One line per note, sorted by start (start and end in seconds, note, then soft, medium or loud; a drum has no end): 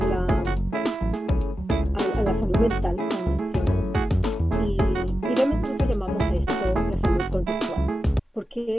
0.00 0.15 E1 medium
0.00 0.19 E3 medium
0.00 0.13 A3 medium
0.00 0.16 A3 medium
0.00 0.16 C#4 medium
0.00 0.13 E4 medium
0.00 0.13 G#4 loud
0.00 0.16 A4 medium
0.00 snare soft
0.00 closed hi-hat medium
0.17 0.28 F1 medium
0.17 muted hollow-body jazz guitar stroke soft
0.17 closed hi-hat medium
0.28 0.68 F#1 loud
0.28 0.51 E3 medium
0.28 0.41 A3 medium
0.28 0.51 A3 medium
0.28 0.52 C#4 loud
0.28 0.41 E4 medium
0.28 0.42 G#4 loud
0.28 0.52 G#4 medium
0.28 kick loud
0.28 closed hi-hat medium
0.45 0.53 F#4 medium
0.45 snare soft
0.56 0.70 F#3 medium
0.56 muted hollow-body jazz guitar stroke soft
0.56 closed hi-hat medium
0.72 0.84 E3 soft
0.72 0.83 A3 medium
0.72 0.84 A3 medium
0.72 0.85 C#4 medium
0.72 0.83 E4 medium
0.72 1.12 E4 medium
0.72 0.85 G#4 medium
0.72 0.83 G#4 medium
0.72 closed hi-hat soft
0.85 0.92 E4 soft
0.85 0.92 G#4 soft
0.85 muted hollow-body jazz guitar stroke soft
0.85 snare loud
0.85 closed hi-hat medium
1.01 1.12 A1 medium
1.01 1.11 F#3 medium
1.01 muted hollow-body jazz guitar stroke soft
1.13 1.26 A3 medium
1.13 1.26 E4 medium
1.13 1.26 G#4 medium
1.13 snare soft
1.13 closed hi-hat medium
1.28 1.40 B1 medium
1.28 1.51 E3 medium
1.28 1.50 A3 medium
1.28 1.50 C#4 medium
1.28 1.50 G#4 medium
1.28 kick loud
1.28 closed hi-hat medium
1.41 1.48 E4 soft
1.41 1.48 G#4 soft
1.41 closed hi-hat loud
1.57 1.63 C#2 soft
1.57 1.67 F#3 medium
1.57 muted hollow-body jazz guitar stroke soft
1.69 1.95 C#2 medium
1.69 1.92 E3 medium
1.69 1.82 A3 medium
1.69 1.86 A3 medium
1.69 1.85 C#4 medium
1.69 1.83 E4 medium
1.69 1.80 E4 medium
1.69 1.82 G#4 medium
1.69 1.84 G#4 medium
1.69 kick medium
1.69 snare soft
1.69 closed hi-hat medium
1.86 muted hollow-body jazz guitar stroke soft
1.86 closed hi-hat soft
1.97 2.20 E3 medium
1.97 2.14 A3 medium
1.97 2.13 C#4 medium
1.97 2.21 F#4 medium
1.97 2.14 A4 medium
1.97 snare loud
1.97 closed hi-hat medium
2.14 2.25 A1 loud
2.14 muted hollow-body jazz guitar stroke soft
2.14 snare soft
2.14 closed hi-hat soft
2.26 2.40 E1 medium
2.26 2.44 E3 medium
2.26 2.39 A3 medium
2.26 2.43 A3 medium
2.26 2.42 C#4 medium
2.26 2.39 E4 medium
2.26 2.39 G#4 medium
2.26 2.42 A4 medium
2.26 closed hi-hat medium
2.42 2.53 F1 loud
2.42 muted hollow-body jazz guitar stroke soft
2.42 closed hi-hat medium
2.54 2.93 F#1 loud
2.54 2.77 E3 medium
2.54 2.66 A3 loud
2.54 2.77 A3 medium
2.54 2.77 C#4 medium
2.54 2.67 E4 medium
2.54 2.67 G#4 medium
2.54 2.78 G#4 medium
2.54 kick loud
2.54 closed hi-hat medium
2.70 2.78 F#4 medium
2.70 snare soft
2.70 closed hi-hat soft
2.82 2.95 F#3 medium
2.82 muted hollow-body jazz guitar stroke soft
2.82 closed hi-hat medium
2.98 3.09 E3 medium
2.98 3.08 A3 medium
2.98 3.10 A3 medium
2.98 3.10 C#4 medium
2.98 3.08 E4 medium
2.98 3.37 E4 medium
2.98 3.11 G#4 medium
2.98 3.08 G#4 medium
2.98 closed hi-hat soft
3.10 3.17 E4 soft
3.10 3.17 G#4 soft
3.10 muted hollow-body jazz guitar stroke soft
3.10 snare loud
3.10 closed hi-hat medium
3.26 3.37 C#2 medium
3.26 3.36 F#3 medium
3.26 muted hollow-body jazz guitar stroke soft
3.26 closed hi-hat soft
3.39 3.51 A3 medium
3.39 3.51 E4 medium
3.39 3.51 G#4 medium
3.39 closed hi-hat medium
3.54 3.65 C#2 medium
3.54 3.66 E3 medium
3.54 3.66 A3 medium
3.54 3.67 C#4 medium
3.54 3.68 G#4 medium
3.54 kick medium
3.54 snare soft
3.54 closed hi-hat medium
3.66 3.81 F#2 loud
3.66 3.93 E3 medium
3.66 3.93 A3 medium
3.66 3.94 C#4 medium
3.66 3.73 E4 soft
3.66 3.73 G#4 soft
3.66 3.94 G#4 medium
3.66 kick medium
3.66 closed hi-hat loud
3.82 3.92 F#3 medium
3.95 4.01 F#2 soft
3.95 4.07 A3 medium
3.95 4.07 E4 medium
3.95 4.04 F#4 medium
3.95 4.07 G#4 medium
3.95 muted hollow-body jazz guitar stroke soft
3.95 kick medium
3.95 open hi-hat medium
4.11 4.22 F#2 loud
4.11 muted hollow-body jazz guitar stroke soft
4.11 kick medium
4.11 snare soft
4.11 closed hi-hat soft
4.23 4.45 E3 medium
4.23 4.39 A3 medium
4.23 4.39 C#4 medium
4.23 4.39 A4 medium
4.23 snare medium
4.23 closed hi-hat medium
4.39 4.50 E2 medium
4.39 muted hollow-body jazz guitar stroke soft
4.39 closed hi-hat soft
4.51 4.65 E1 medium
4.51 4.70 E3 medium
4.51 4.63 A3 medium
4.51 4.67 A3 medium
4.51 4.67 C#4 medium
4.51 4.64 E4 medium
4.51 4.64 G#4 loud
4.51 4.67 A4 medium
4.51 snare soft
4.51 closed hi-hat medium
4.67 4.78 F1 medium
4.67 muted hollow-body jazz guitar stroke soft
4.67 closed hi-hat medium
4.79 5.18 F#1 loud
4.79 5.01 E3 medium
4.79 4.91 A3 medium
4.79 5.02 A3 medium
4.79 5.02 C#4 medium
4.79 4.92 E4 medium
4.79 4.92 G#4 loud
4.79 5.02 G#4 medium
4.79 kick loud
4.79 closed hi-hat medium
4.95 5.02 F#4 medium
4.95 snare soft
5.08 5.20 F#3 medium
5.08 muted hollow-body jazz guitar stroke soft
5.08 closed hi-hat medium
5.23 5.34 E3 medium
5.23 5.33 A3 medium
5.23 5.35 A3 medium
5.23 5.35 C#4 medium
5.23 5.33 E4 medium
5.23 5.62 E4 medium
5.23 5.35 G#4 medium
5.23 5.33 G#4 medium
5.23 closed hi-hat medium
5.35 5.42 E4 soft
5.35 5.42 G#4 soft
5.35 muted hollow-body jazz guitar stroke soft
5.35 snare loud
5.35 closed hi-hat medium
5.51 5.62 A1 medium
5.51 5.61 F#3 medium
5.51 muted hollow-body jazz guitar stroke soft
5.63 5.76 A3 medium
5.63 5.76 E4 medium
5.63 5.76 G#4 medium
5.63 snare soft
5.63 closed hi-hat medium
5.80 5.91 B1 medium
5.80 5.91 E3 medium
5.80 5.91 A3 medium
5.80 5.92 C#4 medium
5.80 5.92 G#4 medium
5.80 kick loud
5.80 closed hi-hat medium
5.92 5.98 E4 soft
5.92 5.98 G#4 soft
5.92 muted hollow-body jazz guitar stroke soft
5.92 closed hi-hat loud
6.07 6.13 C#2 medium
6.07 6.19 E3 medium
6.07 6.17 F#3 medium
6.07 6.19 A3 medium
6.07 6.20 C#4 medium
6.07 6.21 G#4 medium
6.19 6.45 C#2 medium
6.19 6.32 A3 medium
6.19 6.32 E4 medium
6.19 6.29 E4 medium
6.19 6.32 G#4 medium
6.19 muted hollow-body jazz guitar stroke soft
6.19 kick medium
6.19 snare soft
6.19 closed hi-hat medium
6.36 muted hollow-body jazz guitar stroke soft
6.36 closed hi-hat soft
6.48 6.70 E3 medium
6.48 6.64 A3 medium
6.48 6.64 C#4 medium
6.48 6.70 F#4 loud
6.48 6.64 A4 medium
6.48 snare loud
6.48 closed hi-hat medium
6.64 6.75 A1 loud
6.64 muted hollow-body jazz guitar stroke soft
6.64 snare soft
6.64 closed hi-hat soft
6.75 6.90 E1 medium
6.75 6.94 E3 medium
6.75 6.88 A3 medium
6.75 6.92 A3 medium
6.75 6.92 C#4 medium
6.75 6.88 E4 medium
6.75 6.88 G#4 loud
6.75 6.92 A4 medium
6.75 closed hi-hat medium
6.92 7.03 F1 loud
6.92 muted hollow-body jazz guitar stroke soft
6.92 closed hi-hat medium
7.03 7.43 F#1 loud
7.03 7.16 A3 medium
7.03 7.16 E4 medium
7.03 7.16 G#4 loud
7.03 kick loud
7.03 closed hi-hat medium
7.19 7.27 F#4 medium
7.19 snare soft
7.32 7.45 F#3 medium
7.32 closed hi-hat medium
7.47 7.58 A3 medium
7.47 7.85 E4 medium
7.47 7.58 E4 medium
7.47 7.58 G#4 medium
7.47 closed hi-hat soft
7.60 7.67 E4 soft
7.60 7.66 G#4 soft
7.60 snare loud
7.60 closed hi-hat medium
7.76 7.87 C#2 medium
7.76 7.86 F#3 medium
7.88 8.01 A3 medium
7.88 8.01 E4 medium
7.88 8.01 G#4 medium
7.88 closed hi-hat medium
8.04 8.15 C#2 medium
8.04 kick loud
8.04 snare soft
8.04 closed hi-hat medium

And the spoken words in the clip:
la, a, la salud mental, como mencionas, y, y, realmente nosotros llamamos a esto la salud conductual, porque